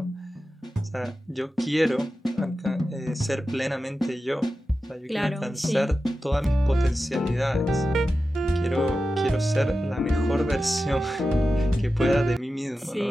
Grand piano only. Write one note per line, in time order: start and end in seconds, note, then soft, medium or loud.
7.13 7.25 G3 medium
7.13 7.25 C4 medium
7.13 7.25 F4 medium
7.13 7.26 A4 medium
7.54 8.05 F3 medium
7.54 8.05 A#3 medium
7.54 8.05 D#4 medium
7.54 8.06 A#4 medium
8.76 9.27 D4 medium
8.76 9.27 G4 medium
8.76 9.27 A4 medium
8.76 9.27 A#4 medium
9.97 10.48 D#3 medium
9.97 10.48 A3 medium
9.97 10.49 D4 medium
9.97 10.49 F4 medium
11.19 11.70 F3 medium
11.19 11.70 A#3 medium
11.19 11.71 D#4 medium
11.19 11.71 G4 medium
12.01 12.12 D#3 medium
12.01 12.13 A3 medium
12.01 12.13 D4 medium
12.01 12.13 F4 medium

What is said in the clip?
O sea, yo quiero eh, ser plenamente yo. O sea, yo quiero alcanzar todas mis potencialidades. Quiero, quiero ser la mejor versión que pueda de mí mismo, ¿no?